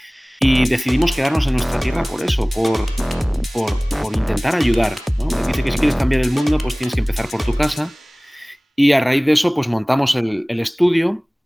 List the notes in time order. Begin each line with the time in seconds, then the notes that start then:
0.42 E1, kick, closed hi-hat, shaker
0.55 closed hi-hat
0.65 open hi-hat, ride, shaker
0.79 closed hi-hat, shaker
0.88 kick, snare, closed hi-hat, shaker
1.02 finger snap, closed hi-hat
1.12 open hi-hat, ride, shaker
1.25 finger snap, shaker
1.35 kick, closed hi-hat, shaker
1.48 closed hi-hat
1.58 E1, open hi-hat, ride, shaker
1.72 closed hi-hat, shaker
1.81 E1, kick, snare, closed hi-hat, shaker
1.95 closed hi-hat
2.05 open hi-hat, ride, shaker
2.18 closed hi-hat, shaker
2.28 kick, closed hi-hat, shaker
2.41 closed hi-hat
2.51 open hi-hat, ride, shaker
2.65 snare, closed hi-hat, shaker
2.74 kick, snare, closed hi-hat, shaker
2.88 finger snap, closed hi-hat
2.98 E1, open hi-hat, ride, shaker
3.11 finger snap, closed hi-hat, shaker
3.21 kick, closed hi-hat, shaker
3.34 closed hi-hat
3.44 open hi-hat, ride, shaker
3.58 closed hi-hat, shaker
3.68 kick, snare, closed hi-hat, shaker
3.81 closed hi-hat
3.91 G1, open hi-hat, ride, shaker
4.04 closed hi-hat, shaker
4.14 E1, kick, closed hi-hat, shaker
4.27 closed hi-hat
4.37 open hi-hat, ride, shaker
4.51 closed hi-hat, shaker
4.61 kick, snare, closed hi-hat, shaker
4.74 finger snap, closed hi-hat
4.84 open hi-hat, ride, shaker
4.97 finger snap, shaker
5.07 kick, closed hi-hat, shaker
5.20 closed hi-hat
5.30 E1, open hi-hat, ride, shaker
5.44 closed hi-hat, shaker
5.53 E1, kick, snare, closed hi-hat, shaker
5.67 closed hi-hat
5.77 E1, open hi-hat, ride, shaker
5.90 closed hi-hat, shaker
6.00 kick, closed hi-hat, shaker
6.13 closed hi-hat
6.23 open hi-hat, ride, shaker
6.37 snare, closed hi-hat, shaker
6.47 kick, snare, closed hi-hat, shaker
6.60 finger snap, closed hi-hat
6.70 open hi-hat, ride, shaker
6.83 finger snap, shaker
6.93 kick, closed hi-hat, shaker
7.06 closed hi-hat
7.16 open hi-hat, ride, shaker
7.30 closed hi-hat, shaker
7.40 kick, snare, closed hi-hat, shaker
7.53 closed hi-hat
7.63 open hi-hat, ride, shaker
7.76 closed hi-hat, shaker